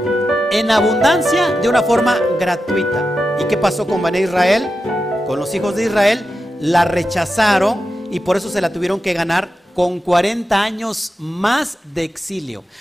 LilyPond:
<<
  \new Staff \with { instrumentName = "Grand piano" } { \time 4/4 \key g \major \tempo 4 = 125 b'8 d''4 fis''8 e''8 d''4 e''8 | d''8 c''4 b'4 d''4 r8 | r4. g''8 fis''8 e''8 cis''8 c''8 | b'4 r4 e''8 c''8 d''8 c''8~ |
c''4 r2. | r1 | }
  \new Staff \with { instrumentName = "Nylon-string guitar" } { \time 4/4 \key g \major << { <d' fis' b'>4. <d' fis' b'>4. <d' fis' b'>8 r8 | <d' fis' b'>4 r8 <d' fis' b'>4. <d' fis' b'>8 r8 | <b fis' a'>8 r8 <b fis' a'>8 r8 <b fis' a'>4. <g b e'>8~ | <g b e'>4 <g b e'>4 <g b e'>4. <c' g'>8~ |
<c' g'>4 r8 <c' g' b'>4. <c' g' b'>8 r8 | <a c' fis'>8 r8 <a c' fis'>8 r8 <a c' fis'>4 <a c' fis'>8 r8 | } \\ { g2 d2 | g2 d2 | g2 d2 | c2 g,2 |
a2 e2 | d2 a,2 | } >> }
>>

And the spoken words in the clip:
en abundancia de una forma gratuita. ¿Y qué pasó con Bané Israel? Con los hijos de Israel, la rechazaron y por eso se la tuvieron que ganar con 40 años más de exilio.